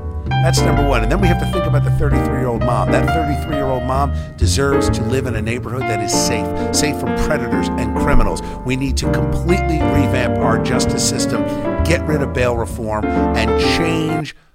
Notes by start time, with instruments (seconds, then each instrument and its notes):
Already playing: upright bass D2
0.26 upright bass C2
0.31 grand piano G5
0.57 grand piano A3 B3 D4 F4
0.73 upright bass G1, grand piano F5
1.19 upright bass B1
1.23 grand piano G5
1.53 grand piano D5
1.65 upright bass C2
2.11 upright bass D2, grand piano A#3 D4 D#4 G4
2.56 upright bass C2
2.61 grand piano D#5
2.87 grand piano A#3 D4 D#4 G4
3.03 upright bass D#2
3.08 grand piano F5
3.49 upright bass D2, grand piano D#5
3.95 upright bass D#2
4.26 muted upright bass stroke
4.41 upright bass F2
4.72 grand piano A3 C#4 D#4 G#4
4.88 upright bass A2
5.34 upright bass A#2
5.81 grand piano F4
6.12 grand piano F3 A3 D4
6.26 upright bass F2
6.59 grand piano A#3
6.73 grand piano A3 C4 D4 F4
7.06 grand piano F3 A#3
7.19 upright bass D2
7.52 grand piano F3 G#3 C4
7.95 grand piano F3 A3 B3 D4
8.11 upright bass G1
8.87 upright bass C#2
9.03 upright bass C2, grand piano D#3 G3 A#3 D4
9.49 grand piano F4
9.79 upright bass G2, grand piano G3 A#3 D4
9.94 upright bass G2
10.27 grand piano A#3
10.41 grand piano A#2 D#3 G3 A3 C4
10.71 grand piano C#3 G3 A#3, muted upright bass stroke
10.86 upright bass A2
11.18 grand piano C#4
11.34 grand piano D4
11.65 grand piano G3 C#4 E4
11.78 upright bass E2
12.09 grand piano E3 G3 A#3 C#4
12.40 upright bass G2
12.54 upright bass E2
12.70 upright bass D2
13.03 grand piano A3 C4 F4
13.15 grand piano F3 A3 C4 D4
13.48 grand piano A4
13.61 upright bass A1, grand piano C4 G4
14.09 grand piano F4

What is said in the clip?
That's number one. And then we have to think about the 33 year old mom. That 33 year old mom deserves to live in a neighborhood that is safe, safe from predators and criminals. We need to completely revamp our justice system, get rid of bail reform, and change